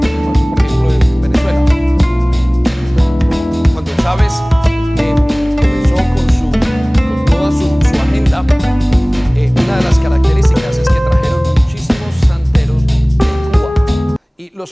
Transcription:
0.00 upright bass D2, tine electric piano E3 G3 B3 D4 E4, snare, closed hi-hat, shaker
0.05 oud A4
0.23 shaker
0.35 kick, closed hi-hat, low conga, shaker
0.56 oud G4, muted upright bass stroke, kick, shaker
0.67 upright bass B1, closed hi-hat, high conga, shaker
0.88 closed hi-hat, high conga, shaker
0.98 tine electric piano E3 G3 B3 D4 E4, kick, closed hi-hat, shaker
1.22 high conga, shaker
1.34 upright bass C2, oud D4, snare, closed hi-hat, shaker
1.55 shaker
1.66 kick, closed hi-hat, low conga, shaker
1.70 oud E4
1.87 shaker
1.97 upright bass B1, tine electric piano F3 A3 B3 D4, kick, closed hi-hat, shaker
2.01 tine electric piano E4, oud F4
2.07 tine electric piano F4
2.20 shaker
2.32 closed hi-hat, low conga, shaker
2.53 shaker
2.65 upright bass C2, snare, closed hi-hat, shaker
2.86 shaker
2.96 tine electric piano E3 G#3 B3 D4, kick, closed hi-hat, low conga, shaker
3.00 tine electric piano E4
3.20 muted upright bass stroke, kick, shaker
3.28 upright bass E2, tine electric piano E3 G#3 B3 D4 E4, high conga, shaker
3.32 closed hi-hat
3.52 closed hi-hat, high conga, shaker
3.64 kick, closed hi-hat, shaker
3.86 snare, closed hi-hat, high conga, shaker
3.97 upright bass A#1, clean electric guitar E4, snare, closed hi-hat, shaker
4.18 clean electric guitar E4 G#4, kick, closed hi-hat, shaker
4.30 closed hi-hat, low conga, shaker
4.51 clean electric guitar E4, kick, shaker
4.62 upright bass A1, kick, closed hi-hat, shaker
4.66 oud E4
4.84 shaker
4.93 tine electric piano C3 G3 A3 B3 E4, closed hi-hat, low conga, shaker
4.99 oud D4
5.16 kick, shaker
5.29 upright bass G1, snare, closed hi-hat, shaker
5.50 shaker
5.58 tine electric piano C3 G3, oud D4
5.62 tine electric piano A3 B3 G4, oud C4, kick, open hi-hat, low conga, shaker
5.84 muted upright bass stroke, kick, shaker
5.95 upright bass E1, oud B3, closed hi-hat, high conga, shaker
6.17 closed hi-hat, high conga, shaker
6.29 kick, closed hi-hat, shaker
6.51 oud A3, high conga, shaker
6.59 upright bass D#2, tine electric piano C3 G3 A3 D4 B4, snare, closed hi-hat, shaker
6.65 oud B3
6.83 shaker
6.94 oud C4, kick, closed hi-hat, low conga, shaker
7.17 shaker
7.25 upright bass D2, tine electric piano D3 F3 A3 C4 E4, kick, closed hi-hat, shaker
7.31 oud D4
7.50 shaker
7.60 closed hi-hat, low conga, shaker
7.81 oud B3, kick, shaker
7.93 upright bass C2, snare, closed hi-hat, shaker
7.98 oud C4
8.14 shaker
8.26 kick, closed hi-hat, high conga, low conga, shaker
8.49 oud D4, muted upright bass stroke, kick, shaker
8.59 upright bass G1, closed hi-hat, high conga, shaker
8.63 oud B3
8.80 closed hi-hat, high conga, shaker
8.90 tine electric piano D3 G3 A3 B3 F4, kick, closed hi-hat, shaker
9.13 snare, closed hi-hat, high conga, shaker
9.25 upright bass B1, shaker
9.46 shaker
9.56 tine electric piano D3 G3 A3 B3, snare, high conga, low conga, shaker
9.60 tine electric piano F4
9.79 snare, shaker
9.91 upright bass C2, tine electric piano E4, kick, closed hi-hat, shaker
10.12 shaker
10.24 tine electric piano B2 D3 E3 G4, closed hi-hat, shaker
10.43 tine electric piano A4, kick, shaker
10.54 upright bass B1, tine electric piano B4, snare, closed hi-hat, shaker
10.79 shaker
10.87 tine electric piano C5, kick, closed hi-hat, high conga, low conga, shaker
11.12 kick, shaker
11.23 upright bass E2, closed hi-hat, high conga, shaker
11.45 closed hi-hat, high conga, shaker
11.56 kick, closed hi-hat, shaker
11.77 muted upright bass stroke, closed hi-hat, high conga, shaker
11.89 upright bass F2, snare, closed hi-hat, shaker
12.11 shaker
12.22 upright bass C2, kick, closed hi-hat, low conga, shaker
12.45 shaker
12.54 upright bass B1, tine electric piano D3 F3 A3, kick, closed hi-hat, shaker
12.78 shaker
12.88 closed hi-hat, shaker
13.10 shaker
13.20 upright bass D2, tine electric piano G4, snare, closed hi-hat, shaker
13.44 shaker
13.53 tine electric piano G#4, kick, closed hi-hat, high conga, low conga, shaker
13.76 kick, shaker
13.87 upright bass E2, tine electric piano D3 G#3 B3, closed hi-hat, high conga, shaker
14.08 high conga, shaker

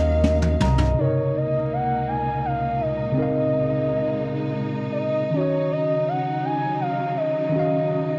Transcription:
Already playing: analog synth bass D#2, tine electric piano D#3 C#4 F#4 F5, string section F#3 C#4 F5, horn section A#3 F#4 A#4, soft synth lead D#5
0.24 tine electric piano D#5, high tom
0.42 mid tom
0.60 analog synth bass C2, soft synth lead D#5, tine electric piano A#5, mid tom
0.78 floor tom
0.94 string section C#2 A#2 A#3 D#4, tine electric piano C3 C#3
0.99 tine electric piano D#4 A#4, soft synth lead C#5
1.04 tine electric piano D#5
1.37 soft synth lead D#5
1.73 soft synth lead F#5
2.08 soft synth lead G#5
2.45 soft synth lead F5
2.81 soft synth lead D#5
3.12 tine electric piano C#3 C4
3.16 string section G#3, tine electric piano D#4 A#4, soft synth lead D#5
3.22 tine electric piano F5
4.92 soft synth lead D5
4.98 soft synth lead D#5
5.28 tine electric piano D#3, soft synth lead D#5
5.33 string section C#3 F#3, tine electric piano C#4, soft synth lead C#5
5.37 tine electric piano F#4 D#5
5.72 soft synth lead D#5
6.08 soft synth lead F#5
6.45 soft synth lead G#5
6.81 soft synth lead F5
7.17 soft synth lead D#5
7.49 tine electric piano D#3 C#4
7.53 tine electric piano F#4, soft synth lead D#5
7.59 tine electric piano F5

